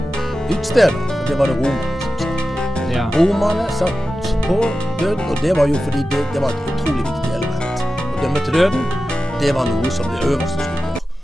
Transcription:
Already playing: D2 D3 D4 D5
0.14 C#3 B3, high conga, high timbale, claves, maracas
0.33 F#3 A3 F#4 F#5, high conga
0.51 high conga, high timbale, low timbale, maracas
0.69 A1 F#3 F#4 D5, high timbale, maracas
0.88 F#4, high conga, low conga, high timbale, claves, maracas
1.08 F#3 D4 F#4 F#5, high conga, maracas
1.26 C2, high conga, high timbale, low timbale, maracas
1.44 E3 E4 E5, high conga, high timbale, claves, maracas
1.63 C3 E3 C4 E4 E5, high conga, maracas
1.83 high conga, high timbale
2.01 A#3 A#4 A#5, high conga, high timbale, low timbale, claves, maracas
2.19 C2 E3 C4 E4 E5, maracas
2.38 high conga, high timbale, claves, maracas
2.56 G3 G4 G5, high conga, high timbale
2.75 F2 C3, high conga, low timbale, maracas
2.94 F4 F5 F6, high conga, high timbale, maracas
3.12 E3 D4, high timbale, claves, maracas
3.31 A3 E4 A4 A5, high conga
3.50 high conga, high timbale, low timbale, maracas
3.68 C2 A3 A4 F5, high timbale, maracas
3.87 G3, high conga, low conga, high timbale, claves, maracas
4.06 A3 A4 A5, high conga, low conga
4.24 A1, high conga, high timbale, low timbale, maracas
4.43 G3 G4 G5, high conga, high timbale, claves, maracas
4.61 D#3 G3 C4 G4 G5, high conga, maracas
4.80 high conga, high timbale, maracas
4.99 D#4 D#5 D#6, high conga, high timbale, low timbale, claves, maracas
5.17 D2 F3 G3 C4 G4 F#5, maracas
5.36 high conga, high timbale, claves, maracas
5.54 F#3 A3 A4 A5, high conga, high timbale
5.73 G1 C3, high conga, low timbale, maracas
5.92 G4 G5 G6, high conga, high timbale, maracas
6.11 D3 C4, high timbale, claves, maracas
6.30 A#3 A#4 A#5, high conga
6.48 high conga, high timbale, low timbale, maracas
6.66 D2 G3 G4 G5, high timbale, maracas
6.86 G4, high conga, low conga, high timbale, claves, maracas
7.04 A#3 E4 A#4 A#5, high conga, low conga, maracas
7.23 B1, high conga, high timbale, low timbale, maracas
7.41 F#3 F#4 F#5, high conga, high timbale, claves, maracas
7.60 B2 F#3 D#4 F#4 F#5, maracas
7.79 C#4, high conga, high timbale, maracas
7.98 B3 B4 B5, high conga, high timbale, low timbale, claves, maracas
8.16 F#2 D#3 F#3 F#4 F#5, maracas
8.35 A4, high conga, high timbale, claves, maracas
8.53 F#3 A3 F#4 A4 A5, high conga, high timbale, maracas
8.72 A#1 C#3, high conga, low timbale, maracas
8.90 G4 G5 G6, high conga, high timbale, maracas
9.08 E3 D4, high conga, high timbale, claves, maracas
9.29 A#3 D4 A#4 A#5, high conga
9.47 high conga, high timbale, low timbale, maracas
9.58 E4
9.65 F2 G3 G4 G5, high timbale, maracas
9.83 D4, high conga, low conga, high timbale, claves, maracas
10.03 A#3 A#4 A#5, high conga, maracas
10.08 F4
10.21 E2, high conga, high timbale, low timbale, maracas
10.32 D4
10.40 G3 G4 G5, high conga, high timbale, claves, maracas
10.57 D3 G3 D4 G4 G5, high conga, maracas
10.77 high timbale
10.83 E4
10.95 D4, high conga, claves

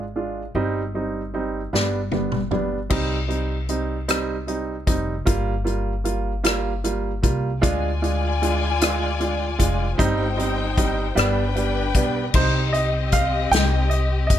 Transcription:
Already playing: G#1
0.16 G#3 D4 F4
0.55 G1 G3 C4 D#4
0.95 G3 C4 D#4
1.34 G3 C4 D#4
1.73 G1 G3 B3 D4, snare
2.12 G3 B3 D4, high tom
2.32 mid tom
2.51 G3 B3 D4, mid tom
2.90 C2 G3 C4 D#4, kick, crash
3.28 G3 C4 D#4, closed hi-hat
3.69 G3 C4 D#4, closed hi-hat
4.08 G3 C4 D#4, cross-stick, closed hi-hat
4.47 G3 C4 D#4, closed hi-hat
4.87 F1 G3 C4 D#4, kick, closed hi-hat
5.25 G1 G3 A#3 F4, kick, closed hi-hat
5.64 G3 A#3 F4, closed hi-hat
6.04 G3 A#3 F4, closed hi-hat
6.44 G3 A#3 F4, cross-stick, closed hi-hat
6.84 G3 A#3 F4, closed hi-hat
7.22 C2 G3 A#3 F4, kick, closed hi-hat
7.61 D2 G#3 D4 F4 D5 G#5, kick, closed hi-hat
8.02 G#3 D4 F4, closed hi-hat
8.42 G#3 D4 F4, closed hi-hat
8.81 G#3 D4 F4, cross-stick, closed hi-hat
9.20 G#3 D4 F4, closed hi-hat
9.58 F1 G#3 D4 F4, kick, closed hi-hat
9.98 G1 G3 C4 D#4 C5 G5, kick, closed hi-hat
10.37 G3 C4 D#4, closed hi-hat
10.77 G3 C4 D#4, kick, closed hi-hat
11.15 G1 G3 B3 D4 B4 G5, cross-stick, closed hi-hat
11.56 G3 B3 D4, closed hi-hat
11.94 B1 G3 B3 D4, kick, closed hi-hat
12.34 C2 G3 C4 D#4 G4 C5 D#5, kick, crash
12.73 D#5, closed hi-hat
13.12 F5, kick, closed hi-hat
13.51 C2 G3 C4 D#4 G5, snare, closed hi-hat
13.89 D#5, closed hi-hat
14.27 F1 D#5, kick, closed hi-hat

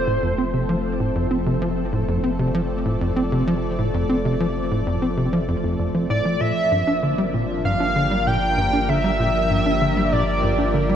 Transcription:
Already playing: F1 F3 A3 C4 A4 C5
0.07 A2
0.22 F2
0.38 C4
0.53 C3
0.69 F3
1.00 A2
1.15 F2
1.31 C4
1.46 C3
1.62 F3
1.93 A2
2.08 F2
2.24 C4 D5
2.39 C3
2.54 F3
2.85 A2
3.01 F2
3.16 C4
3.32 C3
3.47 F3
3.78 A2
3.94 F2
4.09 C4
4.25 C3
4.40 F3
4.71 A2
4.86 F2
5.02 C4
5.17 C3
5.33 F3
5.48 F2
5.64 F2
5.79 F2
5.94 F3
6.10 A2 D5
6.25 F3
6.40 G1 A#2 F3 E5
6.64 A#3
6.72 G2
6.87 D4
7.03 D3
7.14 G3 D4
7.34 A#2
7.53 G4
7.65 G2 F5
7.80 D4
7.90 A#4
7.96 D3
8.11 G3
8.27 A#2 G5
8.57 G2
8.73 D4
8.89 D3 E5
9.04 G3
9.20 A#2
9.50 G2
9.66 D4
9.81 D3
9.97 G3
10.12 A#2 D5
10.43 G2
10.58 D4
10.74 D3
10.89 G3

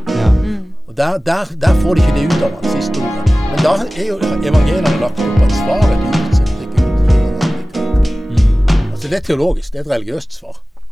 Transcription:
0.06 F#3 A#3 B3 D#4, open hi-hat, sleigh bells
0.26 B1, kick
1.67 G#2 F3 G#3 B3 D#4, kick, closed hi-hat, sleigh bells
1.97 G#2 F3 G#3 B3 D#4 F4 G#4 B4, kick, closed hi-hat, sleigh bells
2.31 F4 G#4 C#5, snare, clap, closed hi-hat, sleigh bells
2.62 G#2 F3 G#3 B3 D#4 F4 G#4 B4, closed hi-hat, sleigh bells
2.94 C#4 F4 G#4, closed hi-hat, sleigh bells
3.26 C#4 F4 G#4, kick, closed hi-hat, sleigh bells
3.58 snare, clap, closed hi-hat, sleigh bells
3.91 closed hi-hat, sleigh bells
4.21 G#2 F3 G#3 B3 D#4, closed hi-hat, sleigh bells
4.54 G#2 F3 G#3 B3 D#4 F4 G#4 B4, kick, snare, closed hi-hat, sleigh bells
4.86 F4 G#4 C#5, snare, clap, closed hi-hat, sleigh bells
5.18 G#2 F3 G#3 B3 D#4 F4 G#4 B4, closed hi-hat, sleigh bells
5.37 kick
5.49 C#4 F4 G#4, closed hi-hat, sleigh bells
5.81 G#2 F3 G#3 B3 C#4 D#4 F4 G#4, kick, closed hi-hat, sleigh bells
6.14 snare, clap, closed hi-hat, sleigh bells
6.33 kick
6.46 closed hi-hat, sleigh bells
6.77 G#1 F#3 A#3 B3 D#4, kick, closed hi-hat, sleigh bells
7.08 F#3 A#3 B3 D#4, kick, closed hi-hat, sleigh bells
7.41 snare, clap, closed hi-hat, sleigh bells
7.73 F#3 A#3 B3 D#4, closed hi-hat, sleigh bells
7.93 G#1
8.05 closed hi-hat, sleigh bells
8.37 F#1, kick, closed hi-hat, sleigh bells
8.69 snare, clap, closed hi-hat, sleigh bells
9.02 closed hi-hat, sleigh bells

